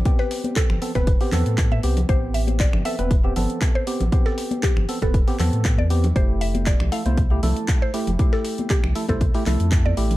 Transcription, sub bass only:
X:1
M:4/4
L:1/16
Q:"Swing 16ths" 1/4=118
K:Am
V:1 name="Sub bass" clef=bass
z4 z G,,, z E,,,2 z E,, A,,3 C,,2 | A,,,4- A,,, G,,, z E,,,3 G,,, z4 A,,, | z4 z G,,, z E,,,2 z E,, A,,2 E,,3 | F,,,4- F,,, C,, z C,,3 C,, z4 F,,, |
z4 z C,, z C,,2 z C,, F,,3 A,,,2 |]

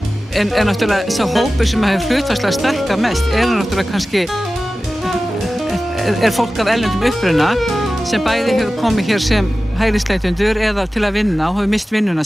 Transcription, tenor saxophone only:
X:1
M:4/4
L:1/8
Q:"Swing" 1/4=212
K:G#dor
V:1 name="Tenor saxophone"
z3 B, A, D, F, A, | B, G, z2 F E D C | B, C D C (3B, D F A G | F z4 z G E |
F A, D F E G, B, D | E6 z2 | F G A B (3A B A G F | E D C ^B, =B, D, z2 |
z8 | z8 |]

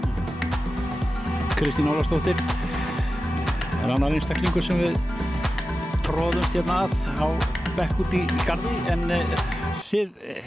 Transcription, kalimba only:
X:1
M:4/4
L:1/16
Q:"Swing 16ths" 1/4=122
K:Em
V:1 name="Kalimba" clef=bass
E, E, z B, D, z G, B,, z A, E, z D, E, E, z | E, E, z B, D, z G, B,, z A, E, z D, E, E, z | E, E, z B, D, z G, B,, z A, E, z D, E, E, z | E, E, z B, D, z G, B,, z A, E, z D, E, E, z |
E, E, z B, D, z G, B,, z A, E, z D, E, E, z |]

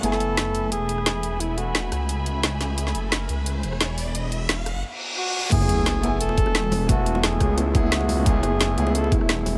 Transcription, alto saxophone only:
X:1
M:4/4
L:1/8
Q:1/4=175
K:F#m
V:1 name="Alto saxophone"
A4 G4 | E F3 z4 | z8 | z6 F2 |
G4 A4 | F2 G2 E2 F2 | G4 A E3 |]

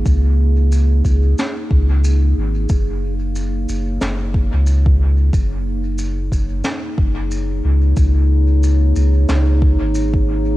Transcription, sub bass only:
X:1
M:4/4
L:1/16
Q:"Swing 16ths" 1/4=91
K:F#
V:1 name="Sub bass" clef=bass
C,,6 C,,2 z2 C,,4 G,,,2 | F,,,6 F,,,2 F,,,3 C,,4- C,, | F,,,6 F,,,2 z2 F,,,4 C,,2 | C,,6 C,,2 C,,3 G,,,4- G,,, |]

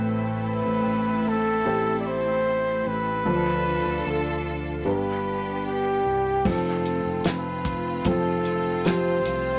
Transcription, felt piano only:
X:1
M:4/4
L:1/8
Q:1/4=75
K:Flyd
V:1 name="Felt piano"
[A,CB]3 z [A,CG]4 | [F,DA]4 [G,DB]4 | [F,CA]4 [F,CA]2 [F,CG]2 |]
V:2 name="Felt piano" clef=bass
A,,2 z6 | D,3 z G,,3 z | z8 |]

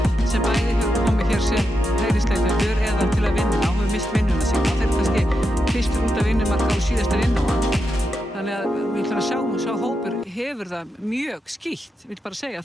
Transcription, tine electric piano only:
X:1
M:4/4
L:1/16
Q:"Swing 16ths" 1/4=117
K:Bbdor
V:1 name="Tine electric piano"
z3 [B,DFA]4 [B,DFA]8- [B,DFA]- | [B,DFA]3 [B,DFA] z3 [B,DFA]3 [B,DFA]2 z4 | z3 [B,CEG]4 [B,CEG]8- [B,CEG]- | [B,CEG]3 [B,CEG] z3 [B,CEG]3 [B,CEG]2 z4 |
z3 [B,DFA]4 [B,DFA]8- [B,DFA] |]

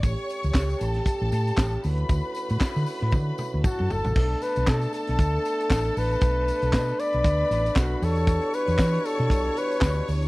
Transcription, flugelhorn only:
X:1
M:4/4
L:1/8
Q:"Swing 16ths" 1/4=117
K:Bm
V:1 name="Flugelhorn"
z8 | z6 F A- | A B A A4 B- | B3 d3 F A- |
A B2 A2 B2 z |]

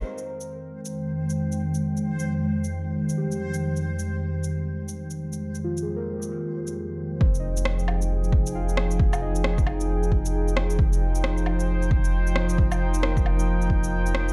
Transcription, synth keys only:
X:1
M:4/4
L:1/16
Q:"Swing 16ths" 1/4=134
K:Fm
V:1 name="Synth keys"
[ce]8- [ce]3 z4 z | z12 G4- | G6- G z8 z | z2 F A B8 z4 |
c e4- e g6 f4- | f2 e8- e3 z3 | z16 | z4 B8- B3 z |]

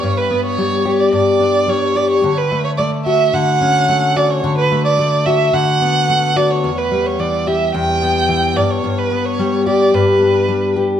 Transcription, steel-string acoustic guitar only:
X:1
M:4/4
L:1/8
Q:1/4=109
K:Glyd
V:1 name="Steel-string acoustic guitar"
G,, B, G, G G,, D G, G | D, A, A, F D, C A, F | D, A, A, F D, B, A, F | E,, G, E, G E,, B, E, G,, |
G,, B, G, G G,, D G, G |]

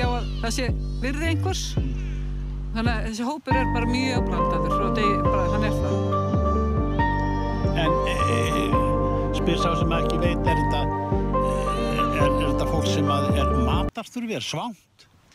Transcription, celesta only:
X:1
M:4/4
L:1/16
Q:1/4=138
K:Gm
V:1 name="Celesta"
z16 | z16 | [bb']8 [cc']3 [dd']3 [dd']2 | [cc']8 [dd']3 [dd']4- [dd'] |
[bb']8 [cc']3 [dd']3 [dd']2 | [cc']8 [dd']3 [dd']4- [dd'] | [bb']8 [cc']3 [dd']3 [dd']2 | [cc']8 [dd']3 [dd']4- [dd'] |]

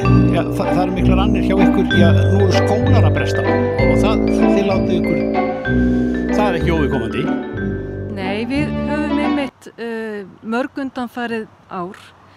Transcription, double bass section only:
X:1
M:6/8
L:1/8
Q:3/8=64
K:G
V:1 name="Double bass section" clef=bass
B,,,3 B,,,3 | G,,,3 G,,,3 | A,,,3 A,,,3 | B,,,3 D,,3 |
G,,,3 D,,3 |]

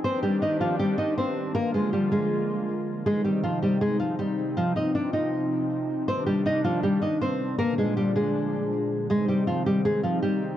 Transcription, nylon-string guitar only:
X:1
M:4/4
L:1/8
Q:1/4=159
K:Ablyd
V:1 name="Nylon-string guitar"
[Cc] [G,G] [Ee] [F,F] [G,G] [Ee] [Cc]2 | [B,B] [A,A] [G,G] [A,A]4- [A,A] | [A,A] [G,G] [F,F] [G,G] [A,A] [F,F] [G,G]2 | [F,F] [Ee] [Dd] [Ee]4- [Ee] |
[Cc] [G,G] [Ee] [F,F] [G,G] [Ee] [Cc]2 | [B,B] [A,A] [G,G] [A,A]4- [A,A] | [A,A] [G,G] [F,F] [G,G] [A,A] [F,F] [G,G]2 |]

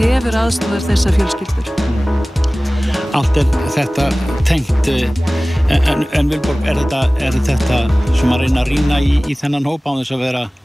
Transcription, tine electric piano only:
X:1
M:4/4
L:1/16
Q:"Swing 16ths" 1/4=103
K:C#m
V:1 name="Tine electric piano"
[DEGB] z3 [DEGc] z [DEGB]2 [DEGB] z2 [DEGc] z2 [DEGB] z | [DEGB] z3 [DEGc] z [DEGB]2 [DEGB] z [DEGB] z2 [DEGB] z2 | [DEGB] z3 [DEGc] z [DEGB]2 [DEGB] z2 [DEGc] z2 [DEGB] z | [DEGB] z3 [DEGc] z [DEGB]2 [DEGB] z6 [DEGB] |]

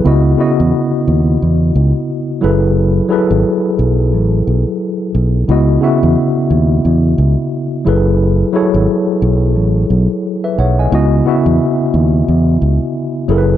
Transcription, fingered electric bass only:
X:1
M:4/4
L:1/16
Q:"Swing 16ths" 1/4=88
K:C#m
V:1 name="Fingered electric bass" clef=bass
C,,2 z E,, z2 D,,2 E,,2 C,, z3 F,,,2- | F,,,2 z G,,, z2 B,,,2 A,,,2 B,,, z3 B,,,2 | C,,2 z E,, z2 D,,2 E,,2 C,, z3 F,,,2- | F,,,2 z G,,, z2 B,,,2 A,,,2 B,,, z3 B,,,2 |
C,,2 z E,, z2 D,,2 E,,2 C,, z3 F,,,2 |]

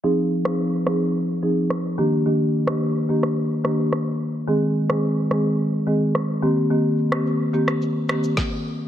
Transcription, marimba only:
X:1
M:4/4
L:1/16
Q:1/4=108
K:Fdor
V:1 name="Marimba"
[F,CEA] z2 [F,CEA] z2 [F,CEA] z3 [F,CEA] z3 [E,B,DG]2 | [E,B,DG] z2 [E,B,DG] z2 [E,B,DG] z3 [E,B,DG] z4 z | [E,A,CA] z2 [E,A,CA] z2 [E,A,CA] z3 [E,A,CA] z3 [E,B,CG]2 | [E,B,CG] z2 [E,B,CG] z2 [E,B,CG] z3 [E,B,CG] z4 z |]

